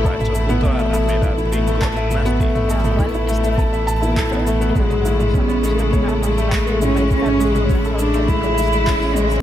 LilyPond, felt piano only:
\new Staff \with { instrumentName = "Felt piano" } { \time 4/4 \key e \mixolydian \tempo 4 = 102 a''16 e''16 a16 b16 a16 a16 a'16 a16 e'16 e'16 a16 a16 a''16 e''16 a16 b16 | a16 a16 a'16 a16 e'16 e'16 a16 a16 a''16 e''16 a''16 e'16 a'16 b16 a16 b16 | gis16 gis16 e'16 gis16 cis'16 cis'16 gis16 gis16 cis''16 a'16 gis16 a16 gis16 gis16 e'16 gis16 | cis'16 cis'16 gis16 gis16 cis''16 a'16 gis16 a16 gis16 gis16 e'16 gis16 cis'16 cis'16 gis16 gis16 | }